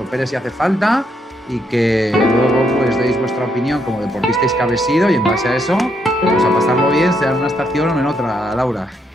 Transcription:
0, 0, Header, 1, 3, 480
1, 0, Start_track
1, 0, Tempo, 1016949
1, 1034, Time_signature, 4, 2, 24, 8
1, 4043, End_track
2, 0, Start_track
2, 0, Title_t, "Clean electric guitar"
2, 0, Program_c, 0, 27
2, 0, Note_on_c, 0, 69, 96
2, 775, Note_off_c, 0, 69, 0
2, 1010, Note_on_c, 0, 66, 72
2, 1036, Note_off_c, 0, 66, 0
2, 1040, Note_on_c, 0, 67, 96
2, 1978, Note_off_c, 0, 67, 0
2, 2000, Note_on_c, 0, 71, 105
2, 2479, Note_off_c, 0, 71, 0
2, 2481, Note_on_c, 0, 67, 91
2, 2857, Note_off_c, 0, 67, 0
2, 2859, Note_on_c, 0, 69, 98
2, 2955, Note_off_c, 0, 69, 0
2, 2957, Note_on_c, 0, 71, 108
2, 3179, Note_off_c, 0, 71, 0
2, 3199, Note_on_c, 0, 69, 96
2, 4043, Note_off_c, 0, 69, 0
2, 4043, End_track
3, 0, Start_track
3, 0, Title_t, "Grand piano"
3, 0, Program_c, 1, 0
3, 0, Control_c, 1, 64, 127
3, 0, Note_on_c, 1, 57, 67
3, 0, Note_on_c, 1, 59, 61
3, 0, Note_on_c, 1, 61, 58
3, 0, Note_on_c, 1, 62, 62
3, 0, Note_on_c, 1, 66, 74
3, 1006, Note_off_c, 1, 57, 0
3, 1012, Note_off_c, 1, 59, 0
3, 1017, Note_off_c, 1, 61, 0
3, 1017, Note_on_c, 1, 57, 69
3, 1022, Note_off_c, 1, 62, 0
3, 1027, Note_off_c, 1, 66, 0
3, 1027, Note_on_c, 1, 59, 65
3, 1037, Note_on_c, 1, 61, 64
3, 1040, Control_c, 1, 64, 0
3, 1048, Note_on_c, 1, 64, 61
3, 1059, Note_on_c, 1, 65, 73
3, 1129, Control_c, 1, 64, 127
3, 2927, Note_off_c, 1, 57, 0
3, 2932, Note_off_c, 1, 59, 0
3, 2937, Note_off_c, 1, 61, 0
3, 2937, Note_on_c, 1, 54, 65
3, 2942, Note_off_c, 1, 64, 0
3, 2947, Note_on_c, 1, 57, 60
3, 2948, Note_off_c, 1, 65, 0
3, 2957, Note_on_c, 1, 61, 63
3, 2961, Control_c, 1, 64, 0
3, 2968, Note_on_c, 1, 64, 65
3, 2979, Note_on_c, 1, 66, 77
3, 3054, Control_c, 1, 64, 127
3, 4043, Note_off_c, 1, 54, 0
3, 4043, Note_off_c, 1, 57, 0
3, 4043, Note_off_c, 1, 61, 0
3, 4043, Note_off_c, 1, 64, 0
3, 4043, Note_off_c, 1, 66, 0
3, 4043, End_track
0, 0, End_of_file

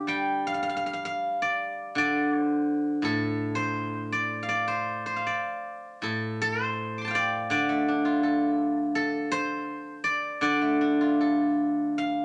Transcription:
0, 0, Header, 1, 2, 480
1, 0, Start_track
1, 0, Tempo, 762389
1, 55, Time_signature, 2, 2, 24, 8
1, 1013, Tempo, 718563
1, 2933, Tempo, 771208
1, 4373, Tempo, 728155
1, 6773, Tempo, 777202
1, 7892, End_track
2, 0, Start_track
2, 0, Title_t, "Guzheng"
2, 0, Program_c, 0, 107
2, 0, Note_on_c, 0, 50, 54
2, 0, Note_on_c, 0, 67, 68
2, 0, Note_on_c, 0, 69, 67
2, 0, Note_on_c, 0, 72, 72
2, 0, Note_on_c, 0, 74, 82
2, 45, Note_on_c, 0, 55, 49
2, 52, Note_on_c, 0, 79, 83
2, 246, Note_off_c, 0, 74, 0
2, 295, Note_on_c, 0, 77, 82
2, 339, Note_off_c, 0, 77, 0
2, 342, Note_on_c, 0, 77, 60
2, 393, Note_off_c, 0, 77, 0
2, 395, Note_on_c, 0, 77, 74
2, 435, Note_off_c, 0, 77, 0
2, 437, Note_on_c, 0, 77, 58
2, 442, Note_off_c, 0, 72, 0
2, 480, Note_off_c, 0, 77, 0
2, 482, Note_on_c, 0, 77, 69
2, 540, Note_off_c, 0, 50, 0
2, 541, Note_off_c, 0, 77, 0
2, 543, Note_on_c, 0, 77, 63
2, 585, Note_off_c, 0, 77, 0
2, 588, Note_on_c, 0, 77, 66
2, 659, Note_off_c, 0, 77, 0
2, 662, Note_on_c, 0, 77, 79
2, 819, Note_off_c, 0, 69, 0
2, 894, Note_on_c, 0, 74, 80
2, 1032, Note_off_c, 0, 79, 0
2, 1035, Note_off_c, 0, 67, 0
2, 1242, Note_on_c, 0, 50, 56
2, 1258, Note_off_c, 0, 74, 0
2, 1261, Note_on_c, 0, 74, 81
2, 1486, Note_off_c, 0, 55, 0
2, 1548, Note_off_c, 0, 74, 0
2, 1548, Note_on_c, 0, 72, 81
2, 1755, Note_off_c, 0, 77, 0
2, 1957, Note_on_c, 0, 45, 56
2, 1973, Note_on_c, 0, 69, 79
2, 2310, Note_off_c, 0, 72, 0
2, 2310, Note_on_c, 0, 72, 84
2, 2682, Note_off_c, 0, 50, 0
2, 2693, Note_on_c, 0, 74, 84
2, 2895, Note_on_c, 0, 77, 61
2, 2933, Note_off_c, 0, 74, 0
2, 2935, Note_on_c, 0, 74, 84
2, 3051, Note_off_c, 0, 72, 0
2, 3053, Note_on_c, 0, 72, 68
2, 3290, Note_off_c, 0, 72, 0
2, 3292, Note_on_c, 0, 72, 68
2, 3354, Note_off_c, 0, 77, 0
2, 3356, Note_on_c, 0, 77, 50
2, 3404, Note_off_c, 0, 69, 0
2, 3405, Note_off_c, 0, 45, 0
2, 3418, Note_off_c, 0, 74, 0
2, 3420, Note_on_c, 0, 74, 66
2, 3888, Note_on_c, 0, 45, 52
2, 3898, Note_on_c, 0, 69, 69
2, 4133, Note_off_c, 0, 72, 0
2, 4136, Note_off_c, 0, 69, 0
2, 4136, Note_on_c, 0, 69, 89
2, 4273, Note_off_c, 0, 69, 0
2, 4273, Note_on_c, 0, 72, 89
2, 4396, Note_off_c, 0, 77, 0
2, 4493, Note_on_c, 0, 86, 43
2, 4517, Note_on_c, 0, 84, 45
2, 4538, Note_on_c, 0, 81, 54
2, 4557, Note_on_c, 0, 79, 57
2, 4577, Note_on_c, 0, 77, 62
2, 4581, Note_off_c, 0, 74, 0
2, 4605, Note_on_c, 0, 74, 86
2, 4837, Note_on_c, 0, 50, 60
2, 4840, Note_off_c, 0, 74, 0
2, 4843, Note_on_c, 0, 74, 87
2, 4848, Note_off_c, 0, 45, 0
2, 4962, Note_on_c, 0, 57, 42
2, 5090, Note_on_c, 0, 62, 48
2, 5198, Note_on_c, 0, 65, 47
2, 5296, Note_off_c, 0, 86, 0
2, 5319, Note_on_c, 0, 69, 45
2, 5379, Note_off_c, 0, 84, 0
2, 5428, Note_off_c, 0, 72, 0
2, 5492, Note_off_c, 0, 81, 0
2, 5581, Note_off_c, 0, 79, 0
2, 5677, Note_off_c, 0, 77, 0
2, 5786, Note_off_c, 0, 69, 0
2, 5794, Note_on_c, 0, 69, 86
2, 5923, Note_off_c, 0, 57, 0
2, 6033, Note_on_c, 0, 72, 102
2, 6046, Note_off_c, 0, 62, 0
2, 6060, Note_off_c, 0, 74, 0
2, 6161, Note_off_c, 0, 65, 0
2, 6280, Note_off_c, 0, 50, 0
2, 6510, Note_on_c, 0, 74, 90
2, 6756, Note_on_c, 0, 50, 65
2, 6762, Note_off_c, 0, 74, 0
2, 6765, Note_on_c, 0, 74, 91
2, 6883, Note_on_c, 0, 57, 43
2, 7003, Note_on_c, 0, 62, 45
2, 7126, Note_on_c, 0, 65, 43
2, 7211, Note_off_c, 0, 69, 0
2, 7248, Note_on_c, 0, 69, 44
2, 7304, Note_off_c, 0, 72, 0
2, 7725, Note_on_c, 0, 77, 77
2, 7851, Note_off_c, 0, 57, 0
2, 7892, Note_off_c, 0, 50, 0
2, 7892, Note_off_c, 0, 62, 0
2, 7892, Note_off_c, 0, 65, 0
2, 7892, Note_off_c, 0, 69, 0
2, 7892, Note_off_c, 0, 74, 0
2, 7892, Note_off_c, 0, 77, 0
2, 7892, End_track
0, 0, End_of_file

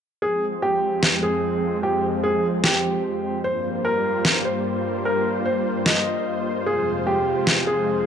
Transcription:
0, 0, Header, 1, 4, 480
1, 0, Start_track
1, 0, Key_signature, -4, "minor"
1, 0, Tempo, 402685
1, 263, Time_signature, 4, 2, 24, 8
1, 9608, End_track
2, 0, Start_track
2, 0, Title_t, "Grand piano"
2, 0, Program_c, 0, 0
2, 263, Note_on_c, 0, 68, 81
2, 520, Note_off_c, 0, 68, 0
2, 744, Note_on_c, 0, 67, 81
2, 1370, Note_off_c, 0, 67, 0
2, 1464, Note_on_c, 0, 68, 81
2, 2090, Note_off_c, 0, 68, 0
2, 2184, Note_on_c, 0, 67, 77
2, 2440, Note_off_c, 0, 67, 0
2, 2664, Note_on_c, 0, 68, 81
2, 2920, Note_off_c, 0, 68, 0
2, 3144, Note_on_c, 0, 67, 81
2, 4010, Note_off_c, 0, 67, 0
2, 4104, Note_on_c, 0, 72, 87
2, 4360, Note_off_c, 0, 72, 0
2, 4585, Note_on_c, 0, 70, 85
2, 5211, Note_off_c, 0, 70, 0
2, 5304, Note_on_c, 0, 72, 80
2, 5931, Note_off_c, 0, 72, 0
2, 6024, Note_on_c, 0, 70, 73
2, 6280, Note_off_c, 0, 70, 0
2, 6504, Note_on_c, 0, 72, 78
2, 6760, Note_off_c, 0, 72, 0
2, 6984, Note_on_c, 0, 75, 79
2, 7851, Note_off_c, 0, 75, 0
2, 7944, Note_on_c, 0, 68, 85
2, 8200, Note_off_c, 0, 68, 0
2, 8423, Note_on_c, 0, 67, 84
2, 9050, Note_off_c, 0, 67, 0
2, 9144, Note_on_c, 0, 68, 81
2, 9608, Note_off_c, 0, 68, 0
2, 9608, End_track
3, 0, Start_track
3, 0, Title_t, "Supersaw synth"
3, 0, Program_c, 1, 81
3, 264, Note_on_c, 1, 41, 77
3, 264, Note_on_c, 1, 53, 72
3, 264, Note_on_c, 1, 56, 70
3, 264, Note_on_c, 1, 60, 73
3, 264, Note_on_c, 1, 72, 83
3, 4065, Note_off_c, 1, 60, 0
3, 4066, Note_off_c, 1, 41, 0
3, 4066, Note_off_c, 1, 53, 0
3, 4066, Note_off_c, 1, 56, 0
3, 4104, Note_on_c, 1, 55, 70
3, 4104, Note_on_c, 1, 65, 72
3, 4105, Note_on_c, 1, 43, 77
3, 4105, Note_on_c, 1, 58, 70
3, 7906, Note_off_c, 1, 43, 0
3, 7906, Note_off_c, 1, 55, 0
3, 7906, Note_off_c, 1, 58, 0
3, 7944, Note_on_c, 1, 41, 77
3, 7944, Note_on_c, 1, 48, 70
3, 7944, Note_on_c, 1, 56, 70
3, 9608, Note_off_c, 1, 41, 0
3, 9608, Note_off_c, 1, 48, 0
3, 9608, Note_off_c, 1, 56, 0
3, 9608, Note_off_c, 1, 65, 0
3, 9608, Note_off_c, 1, 72, 0
3, 9608, End_track
4, 0, Start_track
4, 0, Title_t, "Drums"
4, 1224, Note_on_c, 9, 38, 103
4, 1343, Note_off_c, 9, 38, 0
4, 3143, Note_on_c, 9, 38, 110
4, 3263, Note_off_c, 9, 38, 0
4, 5064, Note_on_c, 9, 38, 108
4, 5183, Note_off_c, 9, 38, 0
4, 6984, Note_on_c, 9, 38, 108
4, 7103, Note_off_c, 9, 38, 0
4, 8904, Note_on_c, 9, 38, 104
4, 9023, Note_off_c, 9, 38, 0
4, 9608, End_track
0, 0, End_of_file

